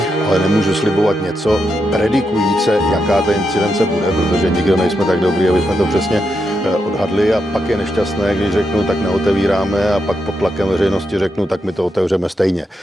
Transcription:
Already playing: A#2 G#4
0.00 F5
0.10 D#3 G4 A#4 D#5
1.47 D#2 D#3 G#4 D#5
1.58 G#3
1.69 B3 F5
1.80 G#3
1.91 D#3 G5
2.02 G#3
2.13 B3 G#5
2.24 G#3
2.35 D#3 A#5
2.46 G#3
2.56 B3 G#5
2.67 G#3
2.79 D#2 D3 A#5
2.90 F3
3.01 G#3 G#5
3.12 A#3
3.23 G#3 G5
3.34 F3
3.45 D3
3.55 F3
3.66 G#3 F5
3.77 A#3
3.88 G#3 D5
3.99 F3
4.10 D#2 D#3 G4 D#5
4.22 G3
4.32 A#3 F5
4.44 G3
4.55 D#3 G5
4.67 G3
4.77 A#3 G#5
4.90 G3
5.01 D#3 A#5
5.13 G3
5.24 A#3 G5
5.36 G3
5.47 D#2 C3 G#4 G#5
5.60 D#3
5.71 G#3 G5
5.84 C4
5.96 G#3 F5
6.09 D#3
6.22 C3
6.35 D#3
6.46 G#3 D#5
6.60 C4
6.73 G#3 C5
6.87 D#3
7.00 D#2 A#3 G4 D#5

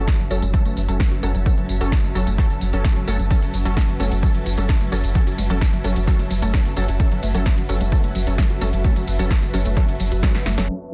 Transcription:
Already playing: F#3 C#4 F#4 A4 B4 E5 A5
0.08 kick, snare, closed hi-hat, tambourine
0.19 F#1 F#3, closed hi-hat, tambourine
0.31 F#1 F#3 C#4 F#4 A4, open hi-hat, tambourine
0.42 F#1 G#3, closed hi-hat, tambourine
0.54 F#3 C#4 A4, kick, closed hi-hat, tambourine
0.65 F#1 A3, closed hi-hat, tambourine
0.77 F#1 F#3, open hi-hat, tambourine
0.89 F#1 F#3 C#4 A4, closed hi-hat, tambourine
1.00 F#3, kick, snare, closed hi-hat, tambourine
1.12 F#1 F#4, closed hi-hat, tambourine
1.23 F#1 F#3 G#3 C#4 A4, open hi-hat, tambourine
1.35 F#1 F#3, closed hi-hat, tambourine
1.46 F#3 A3 C#4 A4, kick, closed hi-hat, tambourine
1.58 F#1 F#3, closed hi-hat, tambourine
1.69 F#1, open hi-hat, tambourine
1.81 F#1 F#3 C#4 A4, closed hi-hat, tambourine
1.92 F#4, kick, snare, closed hi-hat, tambourine
2.04 F#1 G#3, closed hi-hat, tambourine
2.15 F#1 F#3 C#4 A4, open hi-hat, tambourine
2.27 F#1 A3, closed hi-hat, tambourine
2.38 F#3 C#4 A4, kick, snare, closed hi-hat, tambourine
2.50 F#1, closed hi-hat, tambourine
2.61 F#1 F#3, open hi-hat, tambourine
2.73 F#1 F#3 C#4 F#4 A4, closed hi-hat, tambourine
2.84 G#3, kick, snare, closed hi-hat, tambourine
2.96 F#1 F#3, closed hi-hat, tambourine
3.07 F#1 F#3 A3 C#4 A4, open hi-hat, tambourine
3.19 F#1 F#3, closed hi-hat, tambourine
3.31 F#3 C#4 A4, kick, closed hi-hat, ride, tambourine
3.42 F#1, closed hi-hat, ride, tambourine
3.54 F#1 F#3, open hi-hat, ride, tambourine
3.65 F#1 F#3 C#4 F#4 A4, closed hi-hat, ride, tambourine
3.77 G#3, kick, snare, closed hi-hat, ride, tambourine
3.88 F#1 F#3, closed hi-hat, ride, tambourine
4.00 F#1 F#3 A3 C#4 A4, open hi-hat, ride, tambourine
4.12 F#1 F#3, closed hi-hat, ride, tambourine
4.23 F#3 C#4 A4, kick, closed hi-hat, ride, tambourine
4.35 F#1 F#3, closed hi-hat, ride, tambourine
4.46 F#1 F#4, open hi-hat, ride, tambourine
4.58 F#1 F#3 G#3 C#4 A4, closed hi-hat, ride, tambourine
4.69 F#3, kick, snare, closed hi-hat, ride, tambourine
4.81 F#1 A3, closed hi-hat, ride, tambourine
4.92 F#1 F#3 C#4 A4, open hi-hat, ride, tambourine
5.04 F#1, closed hi-hat, ride, tambourine
5.15 F#3 C#4 A4, kick, closed hi-hat, ride, tambourine
5.27 F#1 F#4, closed hi-hat, ride, tambourine
5.38 F#1 G#3, open hi-hat, ride, tambourine
5.50 F#1 F#3 C#4 A4, closed hi-hat, ride, tambourine
5.61 A3, kick, snare, closed hi-hat, ride, tambourine
5.73 F#1 F#3, closed hi-hat, ride, tambourine
5.84 F#1 F#3 C#4 A4, open hi-hat, ride, tambourine
5.96 F#1 F#3, closed hi-hat, ride, tambourine
6.07 F#3 C#4 F#4 A4, kick, snare, closed hi-hat, ride, tambourine
6.19 F#1 G#3, closed hi-hat, ride, tambourine
6.30 F#1 F#3, open hi-hat, ride, tambourine
6.42 F#1 F#3 A3 C#4 A4, closed hi-hat, ride, tambourine
6.54 F#3, kick, snare, closed hi-hat, ride, tambourine
6.65 F#1, closed hi-hat, ride, tambourine
6.77 F#1 F#3 C#4 A4, open hi-hat, ride, tambourine
6.88 F#1 F#4, closed hi-hat, ride, tambourine
7.00 F#3 G#3 C#4 A4, kick, closed hi-hat, ride, tambourine
7.12 F#1 F#3, closed hi-hat, ride, tambourine
7.23 F#1 A3, open hi-hat, ride, tambourine
7.35 F#1 F#3 C#4 A4, closed hi-hat, ride, tambourine
7.46 kick, snare, closed hi-hat, ride, tambourine
7.58 F#1 F#3, closed hi-hat, ride, tambourine
7.69 F#1 F#3 C#4 F#4 A4, open hi-hat, ride, tambourine
7.81 F#1 G#3, closed hi-hat, ride, tambourine
7.92 F#3 C#4 A4, kick, closed hi-hat, ride, tambourine
8.04 F#1 A3, closed hi-hat, ride, tambourine
8.15 F#1 F#3, open hi-hat, ride, tambourine
8.27 F#1 F#3 C#4 A4, closed hi-hat, ride, tambourine
8.38 F#3, kick, snare, closed hi-hat, ride, tambourine
8.50 F#1 F#4, closed hi-hat, ride, tambourine
8.61 F#1 F#3 G#3 C#4 A4, open hi-hat, ride, tambourine
8.73 F#1 F#3, closed hi-hat, ride, tambourine
8.84 F#3 A3 C#4 A4, kick, closed hi-hat, ride, tambourine
8.96 F#1 F#3, closed hi-hat, ride, tambourine
9.07 F#1, open hi-hat, ride, tambourine
9.19 F#1 F#3 C#4 A4, closed hi-hat, ride, tambourine
9.31 F#4, kick, snare, closed hi-hat, ride, tambourine
9.42 F#1 G#3, closed hi-hat, ride, tambourine
9.54 F#1 F#3 C#4 A4, open hi-hat, ride, tambourine
9.65 F#1 A3, closed hi-hat, ride, tambourine
9.77 F#3 C#4 A4, kick, snare, closed hi-hat, ride, tambourine
9.89 F#1, closed hi-hat, ride, tambourine
10.00 F#1 F#3, open hi-hat, ride, tambourine
10.12 F#1 F#4, closed hi-hat, ride, tambourine
10.23 F#3 G#3 C#4 A4, kick, snare, closed hi-hat, ride, tambourine
10.35 F#1 F#3, snare, closed hi-hat, ride, tambourine
10.46 F#1 A3, snare, open hi-hat, ride, tambourine
10.58 F#1 F#3 C#4 A4, snare, closed hi-hat, ride, tambourine
10.69 F#3 C#4, downlifter

